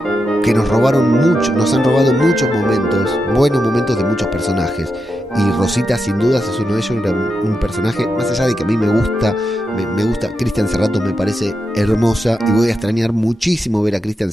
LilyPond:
<<
  \new Staff \with { instrumentName = "Oboe" } { \time 4/4 \key bes \major \tempo 4 = 135 f''8 ees''8 d''8 f''8 ees''8 f''8 g''8 ees''8 | a''8. bes''16 c'''8. a''16 g''8 f''8 a''8 g''8 | g''4 f''2~ f''8 r8 | g''8. a''16 bes''8. g''16 f''8 ees''8 d''8. ees''16 |
f''8 ees''8 d''8 f''8 ees''8 f''8 g''8 ees''8 | f''8. g''16 a''8. g''16 f''8. a''16 bes''8 d''8 | f''8. f''16 ees''8 g''8 f''8 ees''8 c''4 | bes'8 r2. r8 | }
  \new Staff \with { instrumentName = "Flute" } { \time 4/4 \key bes \major d''8 d''8 d''8 d''8 ees''8 ees''8 ees''8 ees''8 | c''8 c''8 c''8 c''8 bes'8 bes'8 bes'8 bes'8 | bes'8 bes'8 d''8. ees''16 f''8. d''16 c''8 bes'8 | r4 d''4 r4 d''4 |
r4 d''4 r4 ees''4 | r4 c''4 r4 d''4 | r4 ees''4 r4 ees''4 | f'8 r2. r8 | }
  \new Staff \with { instrumentName = "Clarinet" } { \time 4/4 \key bes \major f'8 ees'8 d'8 f'8 ees'8 f'8 g'8 ees'8 | a'8. bes'16 c''8. a'16 g'8 f'8 a'8 g'8 | g'4 f'2~ f'8 r8 | g'8. a'16 bes'8. g'16 f'8 ees'8 d'8. ees'16 |
f'8 ees'8 d'8 f'8 ees'8 f'8 g'8 ees'8 | f'8. g'16 a'8. g'16 f'8. a'16 bes'8 d'8 | f'8. f'16 ees'8 g'8 f'8 ees'8 c'4 | bes8 r2. r8 | }
  \new Staff \with { instrumentName = "French horn" } { \time 4/4 \key bes \major aes2 bes2 | c'4 a4 bes4 f'4 | d'2.~ d'8 r8 | bes4 g4 f4 g4 |
f1 | a2 bes4 d'4 | c'2 a4 a8 r8 | bes8 r2. r8 | }
  \new Staff \with { instrumentName = "Bassoon" } { \clef bass \time 4/4 \key bes \major aes,8 aes,8 aes,8 aes,8 g,8 g,8 g,8 g,8 | f,8 f,8 f,8 f,8 d,8 d,8 d,8 d,8 | f,8 f,8 f,8 f,8 f,8 f,8 f,8 f,8 | bes,4 r4 f,4 r4 |
aes,4 r4 g,4 r4 | f,4 r4 bes,4 r4 | f,4 r4 f,4 r4 | bes,8 r2. r8 | }
>>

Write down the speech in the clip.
que nos robaron mucho, nos han robado muchos momentos, buenos momentos de muchos personajes. Y Rosita, sin dudas, es uno de ellos, un, personaje, más allá de que a mí me gusta, me, gusta, Cristian Cerrato me parece hermosa y voy a extrañar muchísimo ver a Cristian